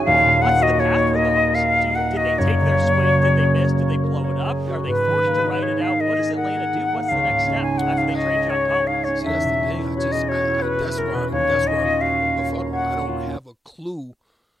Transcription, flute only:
\new Staff \with { instrumentName = "Flute" } { \time 3/4 \key gis \minor \tempo 4 = 83 eis''8 fis''16 dis''16 cis''8 dis''8 eis''8 fis''16 dis''16 | cis''2 r4 | b'4 cis''16 eis''16 dis''8 fis''4 | eis''8. gis''16 fis''16 eis''16 dis''8 cis''8 eis''16 cis''16 |
e''4 cis''16 dis''16 cis''8 b'8 ais'16 b'16 | cis''8 dis''8 eis''8. r16 fis''8 r8 | }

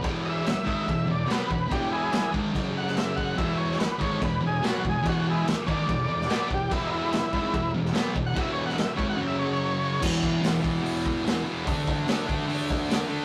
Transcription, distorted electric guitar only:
\new Staff \with { instrumentName = "Distorted electric guitar" } { \clef bass \time 4/4 \key e \mixolydian \tempo 4 = 145 <e, b, e>4 r8 <gis, dis gis>8 <e, b,>8 <e, b,>8 <b, fis b>8 <e, b,>8 | <e, b, e>4 r8 <gis, dis gis>8 <fis, cis fis>2 | <e, b, e>4 r8 <gis, dis gis>8 <e, b,>8 <e, b,>8 <b, fis b>8 <e, b,>8 | <e, b, e>4 r8 <gis, dis gis>8 <e, b,>8 <e, b,>8 <b, fis b>8 <e, b,>8 |
<e, b, e>4 r8 <gis, dis gis>8 <e, b,>8 <e, b,>8 <b, fis b>8 <e, b,>8 | <e, b, e>4 r8 <gis, dis gis>8 <fis, cis fis>2 | <e, b, e>4 <e, b, e>8 <e, b, e>8 <e, b, e>4 <e, b, e>8 <e, b, e>8 | <d a d'>4 <d a d'>8 <d a d'>8 <d a d'>4 <d a d'>8 <d a d'>8 | }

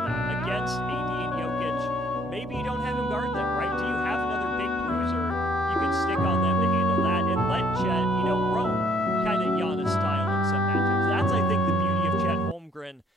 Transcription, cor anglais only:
\new Staff \with { instrumentName = "Cor anglais" } { \time 6/8 \key b \minor \tempo 4. = 49 d'8 fis'4 cis''4 r8 | b'4 g'8 fis'4. | e'8 g'4 cis''4. | a'8 b'4 e''4 r8 |
e'8 g'4 cis''4. | }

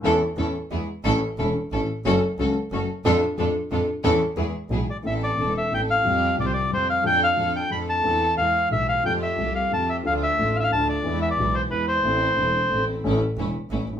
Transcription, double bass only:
\new Staff \with { instrumentName = "Double bass" } { \clef bass \time 3/4 \key a \major \tempo 4 = 180 e,8 r8 e,8 r8 e,8 r8 | a,,8 r8 e,,8 r8 a,,8 r8 | fis,,8 r8 cis,8 r8 fis,,8 r8 | f,8 r8 f,8 r8 f,8 r8 |
e,8 r8 e,8 r8 b,,8 r8 | \key a \minor a,,4 e,,4 a,,4 | f,4 c,4 f,4 | f,4 f,4 f,4 |
e,4 e,4 b,,4 | f,4 c,4 f,4 | d,4 a,,4 d,4 | e,4 b,,4 e,4 |
a,,4 e,,4 a,,4 | \key a \major a,,8 r8 e,,8 r8 a,,8 gis,,8 | }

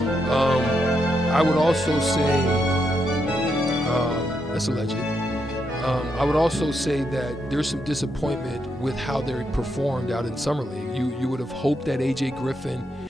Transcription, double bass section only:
\new Staff \with { instrumentName = "Double bass section" } { \clef bass \time 4/4 \key f \major \tempo 4 = 148 f,,1 | \key fis \minor fis,,1 | e,,2. gis,,4 | a,,4 cis,4 b,,2 |
cis,2 cis,4. r8 | e,,8 fis,,4 gis,,8 a,,8 r8 fis,,8 r8 | fis,,8. r16 d,8. r16 fis,,4. r8 | fis,,1 | }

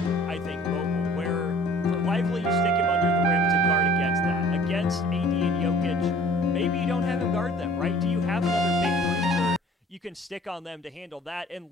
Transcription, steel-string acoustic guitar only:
\new Staff \with { instrumentName = "Steel-string acoustic guitar" } { \time 6/8 \key f \minor \tempo 4. = 50 << { <aes g'>8 ees'16 g'16 ees'16 aes16 g'8 ees'16 g'16 ees'16 aes16 | g'8 ees'16 g'16 ees'16 aes16 g'8 ees'16 g'16 ees'16 aes16 | f'8 des'16 f'16 des'16 c'16 f'8 des'16 f'16 des'16 c'16 | f'8 des'16 f'16 des'16 c'16 f'8 des'16 f'16 des'16 c'16 | } \\ { f,8. f8. f,8. f8. | f,8. f8. f,8. f8. | f,8. f8. f,8. f8. | f,8. f8. f,8. f8. | } >> }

